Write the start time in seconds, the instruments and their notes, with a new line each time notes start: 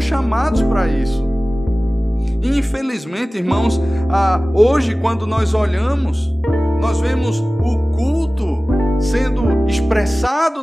Already playing: 808-style bass C2, synth keys A#3 D4 E4 G4
0.52 synth keys A3 C4
0.56 808-style bass F1, synth keys E4
0.60 synth keys G4
1.67 808-style bass A1
3.48 synth keys C4 E4
3.52 808-style bass D2, synth keys F4
3.57 synth keys G4
4.82 808-style bass F2
5.37 808-style bass D2
6.44 synth keys D4 A#4
6.48 808-style bass D2, synth keys E4
6.53 synth keys A4
7.22 808-style bass A2
7.59 808-style bass D2
8.15 808-style bass C2
8.43 808-style bass D2
8.69 808-style bass G1, synth keys B3 D4 F4
8.73 synth keys G4
8.79 synth keys A4
9.41 synth keys A#3 D4
9.45 808-style bass C2, synth keys E4
9.50 synth keys G4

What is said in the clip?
chamados para isso. Infelizmente, irmãos, ah, hoje, quando nós olhamos, nós vemos o culto sendo expressado